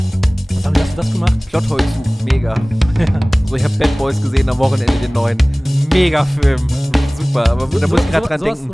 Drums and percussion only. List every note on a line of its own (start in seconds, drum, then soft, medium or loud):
0.12 closed hi-hat soft
0.23 kick loud
0.23 closed hi-hat medium
0.38 closed hi-hat soft
0.49 open hi-hat medium
0.64 closed hi-hat medium
0.75 kick loud
0.75 snare medium
0.90 closed hi-hat soft
1.02 open hi-hat medium
1.15 closed hi-hat soft
1.27 kick loud
1.27 closed hi-hat medium
1.41 closed hi-hat soft
1.54 open hi-hat medium
1.68 closed hi-hat soft
1.79 kick loud
1.79 snare loud
1.94 closed hi-hat soft
2.04 open hi-hat medium
2.20 closed hi-hat soft
2.30 kick loud
2.30 high tom medium
2.56 mid tom medium
2.81 kick loud
2.81 mid tom medium
2.96 mid tom medium
3.07 floor tom loud
3.22 floor tom medium
3.33 kick loud
3.33 closed hi-hat medium
3.47 closed hi-hat soft
3.58 open hi-hat medium
3.74 closed hi-hat soft
3.84 kick medium
3.84 snare loud
3.99 closed hi-hat soft
4.10 open hi-hat soft
4.25 closed hi-hat soft
4.37 kick loud
4.37 closed hi-hat medium
4.52 closed hi-hat soft
4.63 open hi-hat medium
4.78 closed hi-hat medium
4.88 kick loud
4.88 snare loud
5.03 closed hi-hat soft
5.15 open hi-hat medium
5.28 closed hi-hat soft
5.40 kick loud
5.40 closed hi-hat medium
5.54 closed hi-hat soft
5.65 open hi-hat medium
5.81 closed hi-hat soft
5.91 kick loud
5.91 snare loud
6.06 closed hi-hat soft
6.16 open hi-hat medium
6.32 closed hi-hat soft
6.43 kick loud
6.43 closed hi-hat medium
6.58 closed hi-hat medium
6.69 open hi-hat medium
6.84 closed hi-hat soft
6.94 kick loud
6.94 snare loud
7.09 closed hi-hat soft
7.20 open hi-hat medium
7.34 closed hi-hat soft
7.45 kick loud
7.45 closed hi-hat medium
7.60 closed hi-hat soft
7.71 open hi-hat medium
7.87 closed hi-hat soft
7.97 kick loud
7.97 snare loud
8.13 closed hi-hat soft
8.23 open hi-hat medium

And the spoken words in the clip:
Was haben die das und das gemacht? Plotholz suchen, mega. So, ich habe Bad Boys gesehen am Wochenende, den neuen. Mega Film. Super, aber da muss ich gerade dran sowas, denken.